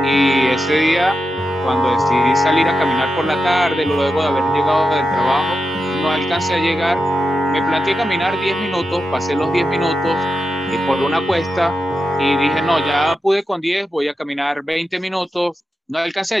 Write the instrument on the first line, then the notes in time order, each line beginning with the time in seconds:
tanpura
Already playing: F#2 C#3 F#3
0.12 F#3
0.73 F#3
1.37 F#2
1.99 C#3
2.62 F#3
3.23 F#3
3.86 F#2
4.48 C#3
5.11 F#3
5.74 F#3
6.35 F#2
6.97 C#3
7.60 F#3
8.22 F#3
8.81 F#2
9.42 C#3
10.04 F#3
10.66 F#3
11.29 F#2
11.90 C#3
12.53 F#3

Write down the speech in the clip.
y ese día, cuando decidí salir a caminar por la tarde, luego de haber llegado del trabajo, no alcancé a llegar, me planteé caminar 10 minutos, pasé los 10 minutos eh, por una cuesta y dije, no, ya pude con 10, voy a caminar 20 minutos, no alcancé a